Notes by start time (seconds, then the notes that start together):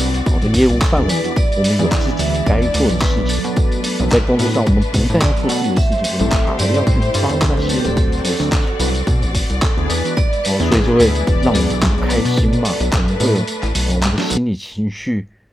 Already playing: C4 F#4 D5
0.00 C2, tambourine
0.14 closed hi-hat, tambourine
0.26 B2, kick, closed hi-hat, tambourine
0.42 A1, closed hi-hat, tambourine
0.54 kick, open hi-hat, tambourine
0.69 C2, closed hi-hat, tambourine
0.81 A4, kick, clap, closed hi-hat, tambourine
0.96 D2 E3 B3 D4 G#4, closed hi-hat
1.09 E2 G#3 E4 B4, open hi-hat, tambourine
1.23 E3 B3 D4 F#4, closed hi-hat, tambourine
1.36 D5, kick, closed hi-hat, tambourine
1.52 closed hi-hat, tambourine
1.64 open hi-hat, tambourine
1.79 E2 E3 B3 D4 G#4, closed hi-hat, tambourine
1.91 E2, kick, clap, closed hi-hat, tambourine
2.07 closed hi-hat
2.18 D2 E3 B3 D4 G#4 E5, open hi-hat, tambourine
2.35 closed hi-hat, tambourine
2.45 E1 E3 B3 D4 D5, kick, closed hi-hat, tambourine
2.62 closed hi-hat, tambourine
2.74 D2, open hi-hat, tambourine
2.89 B1, closed hi-hat, tambourine
3.02 B4, kick, clap, closed hi-hat, tambourine
3.16 B1 F#3 B3 D4 D5, closed hi-hat
3.29 A3 D4 A4 B4, open hi-hat, tambourine
3.44 B2, closed hi-hat, tambourine
3.56 kick, closed hi-hat, tambourine
3.72 closed hi-hat, tambourine
3.84 open hi-hat, tambourine
3.99 B1 F#3 B3 D4 A4, closed hi-hat, tambourine
4.12 B1, kick, clap, closed hi-hat, tambourine
4.27 closed hi-hat
4.38 A2 F#3 B3 D4 B4, open hi-hat, tambourine
4.54 closed hi-hat, tambourine
4.67 kick, closed hi-hat, tambourine
4.82 closed hi-hat, tambourine
4.94 B2, kick, open hi-hat, tambourine
5.09 A2, closed hi-hat, tambourine
5.22 D5, kick, clap, closed hi-hat, tambourine
5.36 F#3 B3 D4 A4, closed hi-hat, tambourine
5.49 B2 F#5, open hi-hat, tambourine
5.64 F#3 B3 D4 F#4, closed hi-hat, tambourine
5.76 G4 C5 E5, kick, closed hi-hat, tambourine
5.92 closed hi-hat, tambourine
6.04 open hi-hat, tambourine
6.19 A1 G3 C4 E4 A4, closed hi-hat, tambourine
6.32 A1, kick, clap, closed hi-hat, tambourine
6.47 closed hi-hat
6.59 G2 G3 C4 E4 A4 D5, open hi-hat, tambourine
6.74 closed hi-hat, tambourine
6.86 A2 G3 C4 E4 C5, kick, closed hi-hat, tambourine
7.02 closed hi-hat, tambourine
7.14 G2 A4, open hi-hat, tambourine
7.29 E2, closed hi-hat, tambourine
7.42 kick, clap, closed hi-hat, tambourine
7.56 D2 F#3 C4 D4 C5, closed hi-hat
7.62 B4
7.69 C4 F#4 A4 D5, open hi-hat, tambourine
7.80 G4
7.85 D1, closed hi-hat, tambourine
7.89 A4
7.97 A4, kick, closed hi-hat, tambourine
8.12 closed hi-hat, tambourine
8.25 A4, open hi-hat, tambourine
8.40 D2 F#3 C4 D4 A4, closed hi-hat, tambourine
8.52 D2, kick, clap, closed hi-hat, tambourine
8.67 closed hi-hat
8.79 C2 F#3 C4 D4 B4, open hi-hat, tambourine
8.95 closed hi-hat, tambourine
9.07 B2, kick, closed hi-hat, tambourine
9.22 A1, closed hi-hat, tambourine
9.34 kick, open hi-hat, tambourine
9.50 C2, closed hi-hat, tambourine
9.62 A4, kick, clap, closed hi-hat, tambourine
9.77 D2 E3 B3 D4 G#4, closed hi-hat
9.89 E2 G#3 E4 B4, open hi-hat, tambourine
10.04 E3 B3 D4 F#4, closed hi-hat, tambourine
10.17 D5, kick, closed hi-hat, tambourine
10.33 closed hi-hat, tambourine
10.44 B4, open hi-hat, tambourine
10.60 E2 E3 B3 D4 G#4, closed hi-hat, tambourine
10.72 E2 G#4, kick, clap, closed hi-hat, tambourine
10.88 closed hi-hat
10.99 D2 E3 B3 D4 G#4 B4, open hi-hat, tambourine
11.15 closed hi-hat, tambourine
11.26 E1 E3 B3 D4 D5, kick, closed hi-hat, tambourine
11.43 closed hi-hat, tambourine
11.54 D2 G#4, open hi-hat, tambourine
11.70 B1, closed hi-hat, tambourine
11.82 kick, clap, closed hi-hat, tambourine
11.97 B1 F#3 B3 D4 D5, closed hi-hat
12.09 A3 D4 B4, open hi-hat, tambourine
12.25 B2, closed hi-hat, tambourine
12.37 A4, kick, closed hi-hat, tambourine
12.53 closed hi-hat, tambourine
12.65 open hi-hat, tambourine
12.80 B1 F#3 B3 D4 A4, closed hi-hat, tambourine
12.92 B1, kick, clap, closed hi-hat, tambourine
13.08 closed hi-hat, tambourine
13.20 A2 F#3 B3 D4 B4, open hi-hat, tambourine
13.35 closed hi-hat, tambourine
13.48 closed hi-hat, tambourine
13.63 A1, clap, closed hi-hat, tambourine
13.75 B1, open hi-hat, tambourine
13.90 closed hi-hat, tambourine
14.03 clap, closed hi-hat, tambourine
14.18 F#3 B3 D4 A4, snare, closed hi-hat
14.30 B1, open hi-hat, tambourine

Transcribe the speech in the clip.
好的业务范围嘛，我们有自己该做的事情嘛。哦，在工作上，我们不但要做自己的事情，我们还要去帮那些人去做事情。哦，所以就会让我们很不开心嘛，我们会有哦，我们的心理情绪